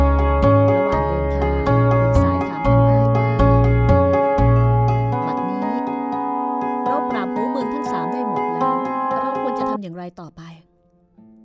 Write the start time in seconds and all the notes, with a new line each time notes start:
Already playing: C#2 C#4 D#4 G#4
0.19 G#4
0.42 G#1 C#4
0.68 G#4
0.92 C#2 D#4
1.42 G#4
1.66 A#1 C#4
1.91 G#4
2.15 F2 C#4
2.41 G#4
2.64 A#1 C#4
3.15 G#4
3.39 A#1 C#4
3.64 G#4
3.89 F2 C#4
4.13 G#4
4.38 A#1 C#4
4.88 G#4
5.12 B3
5.37 G#4
5.62 D#4
5.87 G#4
6.12 B3
6.61 G#4
6.86 B3
7.10 G#4
7.36 D#4
7.61 G#4
7.86 B3
8.36 G#4
8.61 C4
8.85 G#4
9.11 C4
9.35 G#4
9.60 C4